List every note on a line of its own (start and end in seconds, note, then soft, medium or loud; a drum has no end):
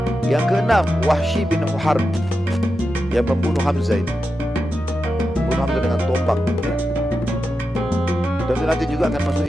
0.00 0.17 B1 medium
0.00 0.17 F#3 medium
0.00 0.36 A#3 medium
0.00 0.17 F#4 medium
0.00 0.17 A#4 medium
0.00 0.41 A#4 medium
0.06 high bongo medium
0.06 high conga loud
0.06 high timbale medium
0.06 low timbale medium
0.06 maracas soft
0.22 0.67 B2 medium
0.22 0.49 D#3 medium
0.22 0.49 D#4 medium
0.22 0.49 D#5 medium
0.22 high bongo soft
0.22 high conga loud
0.22 maracas medium
0.39 0.47 F4 medium
0.39 0.47 F5 loud
0.39 high bongo medium
0.39 high conga soft
0.39 low conga medium
0.39 high timbale loud
0.39 claves medium
0.39 maracas medium
0.55 0.81 F#3 medium
0.55 1.00 D#4 medium
0.55 0.82 F#4 medium
0.55 0.82 A#4 medium
0.55 1.05 D#5 loud
0.55 high bongo soft
0.55 high conga soft
0.55 low conga medium
0.55 high timbale medium
0.55 maracas soft
0.70 1.45 E2 medium
0.70 high bongo soft
0.70 low bongo medium
0.70 high conga soft
0.70 low timbale medium
0.70 maracas soft
0.87 1.13 E3 medium
0.87 1.13 E4 medium
0.87 1.14 E5 medium
0.87 high bongo soft
0.87 high timbale medium
0.87 maracas medium
1.03 1.19 D4 medium
1.03 1.20 D5 medium
1.03 high bongo medium
1.03 high conga soft
1.03 high timbale loud
1.03 claves medium
1.03 maracas medium
1.19 1.45 G#3 medium
1.19 1.50 E4 medium
1.19 1.45 G#4 medium
1.19 1.45 B4 medium
1.19 1.49 E5 medium
1.19 high conga soft
1.19 maracas soft
1.35 high bongo medium
1.35 high conga loud
1.35 high timbale medium
1.35 low timbale medium
1.35 maracas soft
1.50 1.80 G#2 loud
1.50 1.78 E3 medium
1.50 1.78 E4 medium
1.50 1.78 E5 medium
1.50 high bongo soft
1.50 high timbale medium
1.50 claves medium
1.50 maracas medium
1.67 high bongo medium
1.67 high conga soft
1.67 maracas medium
1.82 1.98 G#2 medium
1.82 2.09 E3 medium
1.82 2.10 E4 medium
1.82 2.10 E5 medium
1.82 high bongo soft
1.82 high conga soft
1.82 high timbale medium
1.82 maracas soft
1.99 2.73 F#2 medium
1.99 high bongo soft
1.99 low bongo medium
1.99 high conga medium
1.99 high timbale loud
1.99 low timbale medium
1.99 claves medium
1.99 maracas soft
2.15 2.28 F3 medium
2.15 2.28 F4 medium
2.15 2.28 F5 medium
2.15 high bongo soft
2.15 high conga medium
2.15 maracas medium
2.31 2.44 F3 medium
2.31 2.44 F4 medium
2.31 2.44 F5 medium
2.31 high bongo medium
2.31 high conga soft
2.31 maracas medium
2.46 2.73 A#3 medium
2.46 2.73 A#4 medium
2.46 2.73 C#5 medium
2.46 high conga soft
2.46 high timbale medium
2.46 claves medium
2.46 maracas soft
2.63 high bongo medium
2.63 high conga loud
2.63 high timbale medium
2.63 low timbale medium
2.63 maracas soft
2.79 3.24 C#2 medium
2.79 3.06 F3 medium
2.79 3.06 F4 medium
2.79 3.06 F5 medium
2.79 high bongo soft
2.79 high conga medium
2.79 maracas medium
2.95 high bongo medium
2.95 high conga soft
2.95 low conga medium
2.95 high timbale loud
2.95 claves medium
2.95 maracas medium
3.11 3.37 A#3 medium
3.11 3.38 A#4 medium
3.11 3.38 C#5 medium
3.11 high bongo soft
3.11 high conga soft
3.11 high timbale medium
3.11 maracas soft
3.27 4.02 F2 loud
3.27 high bongo soft
3.27 low bongo medium
3.27 low timbale medium
3.27 maracas soft
3.43 3.69 F3 medium
3.43 3.69 F4 medium
3.43 3.70 F5 medium
3.43 high bongo soft
3.43 high conga medium
3.43 high timbale medium
3.43 maracas medium
3.59 high bongo medium
3.59 high conga soft
3.59 high timbale loud
3.59 claves medium
3.59 maracas medium
3.75 4.01 G#3 medium
3.75 4.02 G#4 medium
3.75 4.02 C5 medium
3.75 high conga soft
3.75 maracas soft
3.91 high bongo medium
3.91 high conga loud
3.91 high timbale medium
3.91 low timbale medium
3.91 maracas soft
4.07 4.52 A#1 medium
4.07 4.33 D3 medium
4.07 4.34 D4 medium
4.07 4.34 D5 medium
4.07 high bongo soft
4.07 high timbale medium
4.07 claves medium
4.07 maracas medium
4.23 high bongo medium
4.23 high conga soft
4.23 maracas medium
4.39 4.66 D3 medium
4.39 4.66 D4 medium
4.39 4.66 D5 medium
4.39 high bongo soft
4.39 high conga soft
4.39 high timbale medium
4.39 maracas soft
4.54 5.29 D#2 loud
4.54 high bongo soft
4.54 low bongo medium
4.54 high conga medium
4.54 high timbale loud
4.54 low timbale loud
4.54 claves medium
4.54 maracas soft
4.72 4.85 D#3 medium
4.72 4.85 D#4 medium
4.72 4.85 D#5 medium
4.72 high bongo soft
4.72 high conga medium
4.72 maracas medium
4.88 5.01 D#3 medium
4.88 5.01 D#4 medium
4.88 5.02 D#5 medium
4.88 high bongo medium
4.88 high conga soft
4.88 maracas medium
5.03 5.30 F#3 medium
5.03 5.33 A#3 medium
5.03 5.30 F#4 medium
5.03 5.30 A#4 medium
5.03 5.34 A#4 loud
5.03 high conga soft
5.03 high timbale medium
5.03 claves medium
5.03 maracas soft
5.19 high bongo medium
5.19 high conga loud
5.19 high timbale medium
5.19 low timbale medium
5.19 maracas soft
5.35 5.80 C2 medium
5.35 5.62 E3 medium
5.35 5.62 E4 medium
5.35 5.63 E5 medium
5.35 high bongo soft
5.35 high conga loud
5.35 maracas medium
5.51 5.59 E4 loud
5.51 5.60 E5 loud
5.51 high bongo medium
5.51 high conga soft
5.51 low conga medium
5.51 high timbale medium
5.51 claves medium
5.51 maracas medium
5.67 5.94 G#3 medium
5.67 5.98 D#4 loud
5.67 5.94 G#4 medium
5.67 5.94 A#4 medium
5.67 5.99 D#5 loud
5.67 high bongo soft
5.67 high conga soft
5.67 low conga medium
5.67 high timbale medium
5.67 maracas soft
5.82 6.57 F2 loud
5.82 high bongo soft
5.82 low bongo medium
5.82 high conga soft
5.82 low timbale medium
5.82 maracas soft
5.99 6.26 F3 medium
5.99 6.07 C4 medium
5.99 6.26 F4 medium
5.99 6.09 C5 medium
5.99 6.26 F5 medium
5.99 high bongo soft
5.99 high timbale medium
5.99 maracas medium
6.15 6.45 D#4 medium
6.15 6.46 D#5 medium
6.15 high bongo loud
6.15 high conga soft
6.15 high timbale medium
6.15 claves medium
6.15 maracas medium
6.26 high bongo medium
6.31 6.58 G#3 medium
6.31 6.58 G#4 medium
6.31 6.58 B4 medium
6.31 high conga soft
6.31 maracas soft
6.37 high bongo medium
6.47 high bongo medium
6.47 high conga loud
6.47 high timbale medium
6.47 low timbale medium
6.47 maracas soft
6.58 high bongo medium
6.62 7.08 A#1 medium
6.62 6.90 D3 medium
6.62 6.90 D4 medium
6.62 7.09 D4 medium
6.62 6.90 D5 medium
6.62 7.09 D5 medium
6.62 high timbale medium
6.62 claves medium
6.62 maracas medium
6.68 low bongo loud
6.79 low bongo medium
6.79 high conga soft
6.79 maracas medium
6.90 low bongo medium
6.95 7.22 D3 medium
6.95 7.22 D4 medium
6.95 7.22 D5 medium
6.95 high conga soft
6.95 high timbale medium
6.95 maracas soft
7.10 7.86 A#1 loud
7.10 low bongo medium
7.10 high conga medium
7.10 high timbale medium
7.10 claves medium
7.10 maracas soft
7.22 low bongo loud
7.27 7.41 C#3 medium
7.27 7.41 C#4 medium
7.27 7.41 C#5 medium
7.27 high conga medium
7.27 low timbale medium
7.27 maracas medium
7.33 low bongo medium
7.43 7.70 C#3 medium
7.43 7.70 C#4 medium
7.43 7.70 C#5 medium
7.43 high bongo medium
7.43 high conga soft
7.43 maracas medium
7.59 high conga soft
7.59 high timbale medium
7.59 claves medium
7.59 maracas soft
7.75 8.02 G#3 medium
7.75 8.26 C4 medium
7.75 8.02 G#4 medium
7.75 8.02 G#5 medium
7.75 high bongo medium
7.75 high conga medium
7.75 high timbale medium
7.75 low timbale medium
7.75 maracas soft
7.91 8.36 F2 medium
7.91 high conga loud
7.91 maracas medium
8.07 8.21 F3 medium
8.07 8.21 F4 medium
8.07 8.21 F5 medium
8.07 high bongo medium
8.07 high conga soft
8.07 low conga medium
8.07 high timbale medium
8.07 claves medium
8.07 maracas medium
8.23 8.50 C#4 medium
8.23 8.41 C#4 loud
8.23 8.50 C#5 medium
8.23 8.50 C#6 medium
8.23 high bongo soft
8.23 high conga soft
8.23 high timbale medium
8.23 maracas soft
8.39 9.14 A#1 medium
8.39 8.56 C4 medium
8.39 high bongo soft
8.39 low bongo medium
8.39 high conga soft
8.39 low timbale medium
8.39 maracas soft
8.55 8.82 G#3 medium
8.55 9.06 B3 medium
8.55 8.82 G#4 medium
8.55 8.83 G#5 medium
8.55 high bongo soft
8.55 high conga medium
8.55 high timbale medium
8.55 maracas medium
8.71 high bongo medium
8.71 high conga soft
8.71 high timbale loud
8.71 claves medium
8.71 maracas medium
8.88 9.14 D3 medium
8.88 9.14 D4 medium
8.88 9.15 D5 medium
8.88 high conga soft
8.88 maracas soft
9.04 9.46 D4 medium
9.04 high bongo medium
9.04 high conga medium
9.04 high timbale medium
9.04 low timbale medium
9.04 maracas soft
9.19 9.46 F2 medium
9.19 9.33 F3 medium
9.19 9.33 F4 medium
9.19 9.34 F5 medium
9.19 high bongo soft
9.19 high timbale medium
9.19 claves medium
9.19 maracas medium
9.36 9.46 D3 medium
9.36 9.46 D4 medium
9.36 9.46 D5 medium
9.36 high bongo medium
9.36 high conga soft
9.36 maracas medium